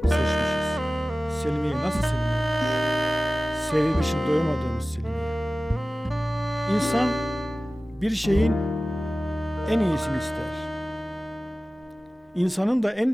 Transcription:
0.00 1.91 D#2 medium
0.00 3.90 G3 soft
0.00 3.91 A#3 soft
0.00 0.22 B4 soft
0.00 3.93 D5 soft
0.04 3.93 F4 medium
0.11 0.79 D#4 loud
0.78 1.11 C4 medium
1.09 1.74 A#3 medium
1.72 1.99 D4 medium
1.95 3.89 A#1 medium
2.03 3.71 D#4 loud
2.61 3.94 D#3 soft
2.61 3.93 C4 soft
2.61 3.95 G4 soft
3.70 4.02 D4 medium
3.92 5.66 D#2 medium
3.92 8.34 G3 soft
3.92 8.35 A#3 soft
3.92 8.36 D4 soft
3.96 8.37 F4 soft
4.01 4.81 C4 medium
5.04 5.78 A#3 medium
5.70 6.02 A#2 medium
5.76 6.07 C4 medium
6.05 8.31 A#1 medium
6.10 7.96 D4 medium
6.81 8.29 D#3 soft
6.81 8.35 C4 soft
6.81 8.37 G4 soft
8.24 12.82 D#2 medium
8.30 12.88 D#3 medium
8.35 12.89 D#2 medium
8.35 12.95 G3 soft
8.41 12.95 D#4 medium
8.41 13.00 D#4 soft
8.49 13.07 F4 medium
9.57 13.07 A#4 soft
9.64 13.07 D5 soft
9.73 13.07 F5 soft
9.82 13.07 A#5 soft
9.92 13.07 D6 soft
10.02 13.07 F6 soft
10.14 13.07 A#6 soft

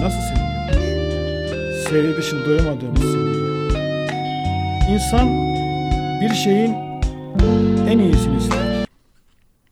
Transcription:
0.00 0.33 A#1 medium
0.00 0.67 G3 soft
0.00 1.45 G3 medium
0.00 0.73 A#3 medium
0.00 1.09 A#3 medium
0.00 0.34 F4 medium
0.00 0.69 F4 soft
0.00 0.80 A4 medium
0.00 0.71 F5 medium
0.34 0.70 D2 medium
0.34 1.48 F4 medium
0.34 kick medium
0.34 closed hi-hat medium
0.68 2.90 D#3 medium
0.68 2.94 D#3 medium
0.68 0.74 C#5 medium
0.73 2.59 D#2 medium
0.73 2.91 D4 soft
0.73 kick loud
0.73 closed hi-hat medium
0.77 2.93 F4 soft
0.77 0.83 F#4 soft
0.77 1.52 D5 medium
0.87 2.98 G4 medium
1.10 1.27 C4 medium
1.10 closed hi-hat soft
1.27 1.80 D4 soft
1.45 3.02 G3 medium
1.45 closed hi-hat medium
1.53 1.85 C5 medium
1.81 2.57 D4 medium
1.81 closed hi-hat soft
1.86 2.66 A#4 medium
1.86 finger snap medium
2.18 2.38 D#4 medium
2.22 closed hi-hat soft
2.38 3.02 F4 soft
2.57 2.97 C2 medium
2.57 3.31 D4 medium
2.57 kick medium
2.57 closed hi-hat medium
2.91 5.12 D3 medium
2.91 5.17 D3 medium
2.91 5.14 C4 medium
2.96 5.16 D#4 medium
2.96 kick loud
2.96 closed hi-hat medium
3.02 5.17 F#4 medium
3.02 3.75 A4 medium
3.32 4.06 C4 medium
3.32 closed hi-hat soft
3.69 5.90 F#3 medium
3.69 kick medium
3.69 closed hi-hat medium
3.75 4.07 D#5 medium
4.07 4.25 A#3 medium
4.07 finger snap medium
4.07 closed hi-hat medium
4.12 5.21 F#5 medium
4.25 4.79 C4 soft
4.44 4.78 F#2 medium
4.44 6.64 D#4 medium
4.44 closed hi-hat soft
4.80 5.19 C2 medium
4.80 5.52 C4 medium
4.80 kick medium
4.80 closed hi-hat medium
5.13 7.34 D3 medium
5.13 8.67 D3 medium
5.13 7.36 C4 soft
5.18 7.03 D2 medium
5.18 7.38 D#4 medium
5.18 kick loud
5.18 closed hi-hat medium
5.22 7.39 F#4 medium
5.22 7.01 F#5 medium
5.54 6.28 C4 medium
5.54 closed hi-hat soft
5.91 7.39 F#3 medium
5.91 kick medium
5.91 closed hi-hat medium
6.28 7.03 C4 medium
6.28 finger snap medium
6.28 closed hi-hat soft
6.66 7.47 D#4 medium
6.66 closed hi-hat soft
7.02 7.48 C4 medium
7.02 kick medium
7.02 closed hi-hat medium
7.35 8.85 G3 medium
7.35 8.85 F4 medium
7.39 8.10 G1 loud
7.39 8.51 G3 medium
7.39 8.12 A4 medium
7.39 8.85 A4 medium
7.39 8.85 F5 medium
7.39 8.85 G5 medium
7.39 8.85 A5 medium
7.39 kick loud
7.39 crash loud
7.47 8.85 A#3 medium
7.60 7.97 A#3 medium
7.77 8.85 F4 medium
7.77 closed hi-hat medium
7.97 8.32 A#3 medium
8.13 8.85 A#1 medium
8.13 8.51 A4 medium
8.13 kick medium
8.13 closed hi-hat medium
8.33 8.70 A#3 medium
8.50 8.85 G3 medium
8.50 8.85 A4 medium
8.50 8.85 D5 medium
8.50 clap loud
8.50 closed hi-hat medium
8.71 8.85 A#3 medium

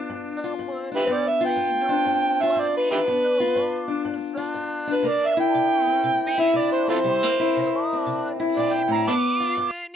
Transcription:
0.00 1.07 B3 medium
0.00 0.91 D4 medium
0.00 0.43 F4 medium
0.10 0.57 G2 medium
0.44 1.10 F4 medium
0.59 1.06 G2 medium
0.92 1.88 D4 medium
0.96 1.05 E4 medium
0.96 1.02 G4 medium
0.96 1.14 B4 loud
1.07 1.55 G2 medium
1.07 3.05 B3 medium
1.13 1.30 D5 medium
1.29 1.44 E5 medium
1.41 2.42 F4 medium
1.45 2.44 G5 loud
1.56 2.04 G2 medium
1.89 2.90 D4 medium
2.05 2.54 G2 medium
2.42 3.08 F4 medium
2.42 2.61 E5 medium
2.56 3.04 G2 medium
2.60 2.76 D5 medium
2.77 2.91 B4 medium
2.91 3.07 D4 medium
2.91 3.00 E4 medium
2.91 2.97 G4 medium
2.91 3.88 B4 loud
3.07 3.54 G2 medium
3.07 5.03 B3 medium
3.40 4.36 F4 medium
3.56 4.04 G2 medium
3.88 4.86 D4 medium
4.05 4.53 G2 medium
4.37 5.04 F4 medium
4.54 5.03 G2 medium
4.87 5.04 D4 medium
4.92 5.09 B4 medium
5.03 5.52 C3 medium
5.03 7.03 A#3 medium
5.08 5.28 D5 loud
5.27 5.39 E5 medium
5.37 6.37 E4 medium
5.37 6.37 G5 loud
5.55 6.03 C3 medium
5.87 6.86 C4 medium
6.04 6.52 C3 medium
6.38 7.39 E4 medium
6.38 6.55 E5 medium
6.54 7.02 C3 medium
6.54 6.72 D5 medium
6.72 6.89 C5 medium
6.88 7.04 C4 medium
6.88 6.98 F4 medium
6.88 6.98 A4 medium
6.88 7.87 C5 loud
7.04 7.52 C3 medium
7.04 7.23 G3 medium
7.23 9.06 A#3 soft
7.40 8.39 E4 medium
7.57 8.03 C3 medium
7.93 9.06 C4 medium
8.06 8.53 C3 medium
8.40 9.06 E4 medium
8.57 8.87 A#2 medium
8.57 8.75 D5 medium
8.74 8.89 G5 medium
8.88 9.06 A2 medium
8.88 9.07 A#5 medium
9.07 9.53 G2 medium
9.07 9.71 B3 medium
9.07 9.14 A5 medium
9.07 9.14 B5 medium
9.07 9.71 D6 loud
9.40 9.71 F4 medium
9.57 9.71 G2 medium

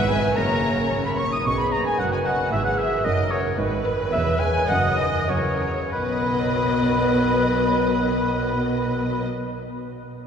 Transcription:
0.00 0.35 G#1 medium
0.00 0.35 G#2 medium
0.00 0.39 E3 medium
0.00 0.35 B4 medium
0.00 0.38 B4 soft
0.00 0.35 E5 medium
0.00 0.11 F#5 medium
0.07 0.20 G#3 medium
0.07 0.36 G#5 medium
0.07 0.38 G#5 medium
0.07 0.36 G#5 medium
0.34 1.26 F#1 soft
0.34 1.26 F#2 soft
0.34 1.19 C#3 soft
0.34 0.89 A#3 medium
0.34 1.17 A#4 soft
0.34 1.24 C#5 soft
0.34 1.19 C#5 soft
0.34 0.90 A#5 medium
0.34 0.91 A#5 medium
1.04 1.17 B3 soft
1.04 1.18 B5 soft
1.04 1.11 B5 soft
1.04 1.18 B5 soft
1.17 1.32 C#4 soft
1.17 1.31 C#6 soft
1.17 1.32 C#6 soft
1.31 1.45 D#4 soft
1.31 1.38 D#6 soft
1.31 1.48 D#6 medium
1.31 1.46 D#6 soft
1.44 1.88 B1 medium
1.44 1.88 B2 medium
1.44 2.54 D#3 soft
1.44 1.58 C#4 medium
1.44 1.96 G#4 soft
1.44 3.06 B4 soft
1.44 1.51 C#6 medium
1.44 1.59 C#6 medium
1.56 1.71 B3 soft
1.56 1.63 B5 medium
1.56 1.64 B5 soft
1.56 1.74 B5 medium
1.71 1.77 A#3 medium
1.71 1.93 D#5 soft
1.71 1.84 A#5 soft
1.71 1.85 A#5 medium
1.71 1.86 A#5 soft
1.83 1.98 G#3 soft
1.83 1.90 G#5 soft
1.83 2.01 G#5 medium
1.83 1.99 G#5 soft
1.97 2.41 F#1 medium
1.97 2.41 F#2 soft
1.97 2.11 F#3 medium
1.97 2.52 F#4 soft
1.97 2.03 F#5 soft
1.97 2.14 F#5 medium
1.97 2.05 F#5 medium
2.10 2.24 G#3 soft
2.10 2.17 G#5 soft
2.10 2.28 G#5 medium
2.10 2.18 G#5 soft
2.23 2.51 F#3 medium
2.23 2.45 D#5 soft
2.23 2.50 F#5 soft
2.23 2.52 F#5 medium
2.48 2.94 G#1 medium
2.48 2.94 G#2 medium
2.48 2.55 E3 medium
2.48 2.56 E5 medium
2.48 2.65 E5 medium
2.48 2.64 E5 medium
2.52 3.08 E3 soft
2.52 3.05 G#4 medium
2.62 2.68 F#3 medium
2.62 2.70 F#5 soft
2.62 2.80 F#5 medium
2.66 2.79 F#5 soft
2.74 3.02 E3 soft
2.74 3.02 E5 soft
2.74 3.06 E5 medium
2.79 2.98 B4 soft
2.79 3.04 E5 soft
3.02 3.46 F#1 medium
3.02 3.47 F#2 soft
3.02 3.29 D#3 medium
3.02 3.57 A#4 soft
3.02 3.29 D#5 medium
3.02 3.32 D#5 medium
3.02 3.31 D#5 soft
3.06 3.58 F#3 soft
3.06 3.57 A#4 soft
3.29 3.56 C#3 soft
3.29 3.51 A#4 medium
3.29 3.36 C#5 soft
3.29 3.58 C#5 medium
3.29 3.40 C#5 soft
3.57 4.01 G#1 medium
3.57 4.01 G#2 medium
3.57 4.12 D#3 soft
3.57 4.69 B4 medium
3.57 5.30 B4 soft
3.85 4.05 B4 medium
4.11 4.57 E1 medium
4.11 4.57 E2 medium
4.11 4.70 C#3 soft
4.11 4.38 E3 medium
4.11 4.18 E5 medium
4.11 4.41 E5 medium
4.11 4.39 E5 medium
4.38 4.68 G#3 medium
4.38 4.62 B4 medium
4.38 4.70 G#5 medium
4.38 4.69 G#5 medium
4.38 4.47 G#5 medium
4.68 5.16 F#1 medium
4.68 5.16 F#2 medium
4.68 5.31 D#3 soft
4.68 4.98 F#3 medium
4.68 5.28 D#5 medium
4.68 4.97 F#5 medium
4.68 4.99 F#5 medium
4.68 4.76 F#5 medium
4.98 5.13 D#3 medium
4.98 5.22 B4 soft
4.98 5.31 D#5 medium
4.98 5.28 D#5 soft
4.98 5.32 D#5 medium
5.28 5.80 F#1 medium
5.28 5.80 F#2 soft
5.28 5.92 C#3 soft
5.28 5.61 E3 soft
5.28 5.61 A#4 soft
5.28 5.93 C#5 soft
5.28 5.92 C#5 medium
5.28 5.92 C#5 soft
5.62 5.86 A#4 soft
5.92 9.24 B1 soft
5.92 9.23 B2 soft
5.92 9.24 D#3 soft
5.92 9.24 F#3 soft
5.92 9.24 B3 soft
5.92 9.23 B4 medium
5.92 9.24 B4 medium
5.92 9.24 B4 soft
5.92 9.24 D#5 soft
5.92 9.23 B5 soft

